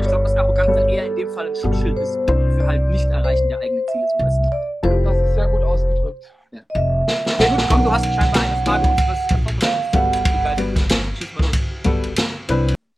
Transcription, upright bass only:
Already playing: G1
1.64 G1
2.28 C2
4.19 C2
4.83 F1
6.75 F1
7.39 A#1
7.71 B1
9.31 A#1
9.94 G1
11.86 G1
12.49 C2

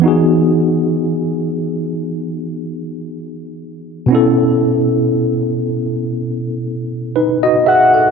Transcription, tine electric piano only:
0.00 E3 B3 D#4
0.06 F#4 G#4
4.06 B2 B3
4.10 C#4 E4
4.15 A4
7.16 D#4 B4
7.43 F#4 D#5
7.66 G#4 E5
7.94 A4 F#5

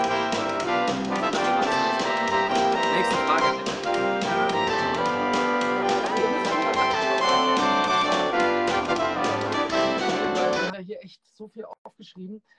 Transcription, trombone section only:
0.07 A#3 E4 G4
0.33 G3 A#3 E4
0.62 B3 D4 F4
1.08 F3 B3 D4
1.19 E4
1.35 B3 D4 G4
1.62 A#2 E3 A3
2.01 E3 G3 A#3
2.29 E3 G3 A#3
2.47 A#3 E4 G4
2.74 E3 G3 A#3
3.12 E3 G3 C4
3.40 E3 G3 C4
3.84 G3 A#3 F4
4.23 A#3 E4 G4
4.51 E3 G3 A#3
4.66 A#2 E3 A3
4.96 D3 F3 B3
5.79 B3 D4 G4
6.07 E3 G3 B3
6.46 E3 G3 C4
6.74 E3 G3 C4
6.91 C3 E3 A3
7.19 F#3 A3 C4
7.58 F#3 A3 D4
7.85 F#3 A3 D4
8.02 F#3 A3 D4
8.32 B3 D4 F4
8.70 B3 D4 G4
8.87 B3 D4 F4
8.97 E4
9.15 F3 B3 D4
9.44 C4
9.55 D4
9.71 G3 C4 E4
9.99 F#4
10.10 A3 C4 F#4

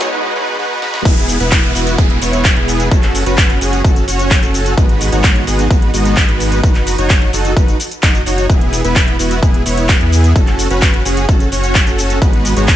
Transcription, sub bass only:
0.01 F#1
1.05 E1
1.40 E1
1.75 E1
1.98 E1
2.21 E1
2.56 E1
2.91 F#1
3.26 F#1
3.61 F#1
3.84 F#1
4.08 F#1
4.43 F#1
4.78 G#1
5.12 G#1
5.47 G#1
5.70 G#1
5.94 G#1
6.29 G#1
6.63 F#1
6.98 F#1
7.33 F#1
7.57 F#1
8.03 F#1
8.26 F#1
8.50 E1
8.84 E1
9.19 E1
9.43 E1
9.66 E1
10.01 E2
10.36 F#1
10.70 F#1
11.05 F#1
11.29 F#1
11.52 F#1
11.87 F#1
12.22 G#1
12.56 G#1

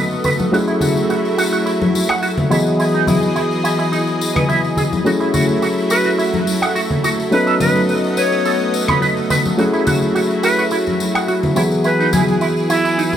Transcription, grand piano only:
Already playing: F#3 B3 C#4 D#4 A4
0.52 F#3 A3 C#4 E4 G#4
2.50 E3 F#3 B3 G#4 D#5
5.04 F#3 A3 C#4 E4 G#4
7.31 F#3 B3 C#4 D#4 A4
9.57 F#3 A3 C#4 E4 G#4
11.56 E3 F#3 B3 G#4

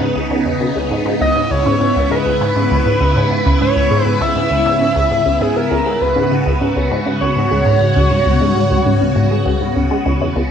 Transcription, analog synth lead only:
1.21 D#5
1.51 C#5
2.11 B4
3.62 C#5
4.05 B4
4.22 E5
5.42 G#4
5.57 A#4
6.02 B4
7.21 C#5

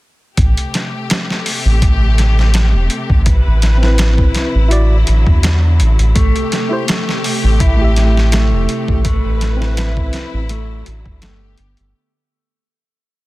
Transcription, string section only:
0.37 C3 A3 G4
3.27 E4 B4
4.71 D3 F#3
6.15 C3 A3 G4
9.04 E4 B4
10.49 D3 F#3
11.22 B3 G4

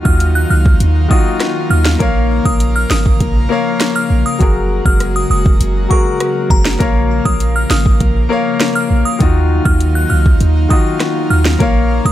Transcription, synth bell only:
0.05 F6
0.35 F#6
0.50 F6
1.11 D#6
1.71 F6
2.45 D#6
2.76 F6
2.90 D#6
3.96 F6
4.26 D#6
4.86 F6
5.16 D#6
5.31 D#6
5.91 C#6
6.51 A#5
7.25 D#6
7.56 F6
7.70 D#6
8.75 F6
9.05 D#6
9.65 F6
9.95 F#6
10.10 F6
10.70 D#6
11.30 F6
12.06 D#6

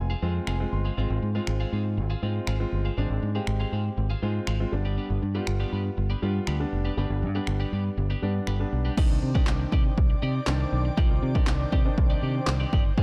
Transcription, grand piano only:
Already playing: G#5
0.22 G#3 C4 F4
0.48 G#5
0.60 G#3 C4 F4
0.73 C6
0.97 G#3 C4 F4
1.35 G#3 C4 F4
2.22 G#3 C4 F4
2.60 G#3 C4 F4
2.97 G#3 C4 D4
3.35 G#3 C4 G4
4.22 G#3 C4 F4
4.60 G#3 C4 F4
4.72 G3 B3 D4
5.35 G3 B3 F4
6.22 G3 B3 F4
6.60 G3 B3 D4
6.97 G3 B3 D4
7.35 G3 B3 D4
8.22 G3 B3 D4
8.60 G3 B3 D4
8.97 D#3 C4 D4
9.35 D#3 C4 D4
10.47 D#3 C4 D4
10.97 D#3 C4 F4
11.35 D#3 C4 D4
11.85 D#3 C4 D4
12.97 G#3 C4 F4

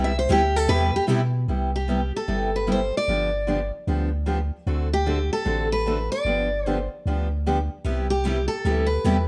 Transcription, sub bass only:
Already playing: C2
0.29 D2
0.69 E2
0.93 E2
1.08 B2
1.48 C2
2.28 G1
3.08 G1
3.87 D2
4.67 D2
5.46 A1
6.25 G1
7.06 D2
7.85 C2
8.65 D2
9.05 E2

